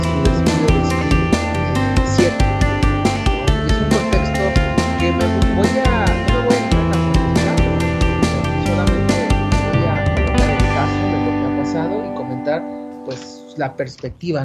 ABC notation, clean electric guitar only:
X:1
M:4/4
L:1/16
Q:1/4=139
K:Gmix
V:1 name="Clean electric guitar"
E,2 C2 D2 G2 C D G2 D2 G2 | C2 C2 D2 G2 D2 G2 C D G2 | A,2 A,2 C2 F2 C2 F2 C2 F2 | A,2 A,2 C2 F2 C2 F2 C2 E,2 |
E,2 C2 D2 G2 D2 G2 D2 G2 | G,2 C2 D2 G2 D2 G2 D2 G2 | [B,DG]2 [B,DG]12- [B,DG]2- | [B,DG]16 |]